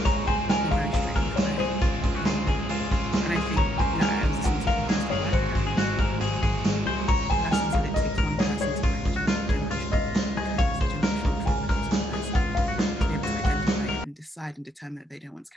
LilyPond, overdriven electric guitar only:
\new Staff \with { instrumentName = "Overdriven electric guitar" } { \time 4/4 \key des \major \tempo 4 = 137 <des aes c' f' aes'>8 <c' f' aes'>8 <des aes c' f' aes'>8 <c' f' aes'>8 <aes c' f' aes'>8 <c' f' aes'>8 <des aes c' f' aes'>8 <c' f' aes'>8 | <des aes c' f' aes'>8 <c' f' aes'>8 <des aes c' f' aes'>8 <c' f' aes'>8 <aes c' f' aes'>8 <c' f' aes'>8 <des aes c' f' aes'>8 <c' f' aes'>8 | <des ges des' f' bes'>8 <des' f' bes'>8 <des ges des' f' bes'>8 <des' f' bes'>8 <ges des' f' bes'>8 <des' f' bes'>8 <des ges des' f' bes'>8 <des' f' bes'>8 | <aes, ees ges c' ges' aes'>8 <ges c' ges' aes'>8 <aes, ees ges c' ges' aes'>8 <ges c' ges' aes'>8 <ges c' ges' aes'>8 <ges c' ges' aes'>8 <aes, ees ges c' ges' aes'>8 <ges c' ges' aes'>8 |
r1 | r1 | r1 | r1 | }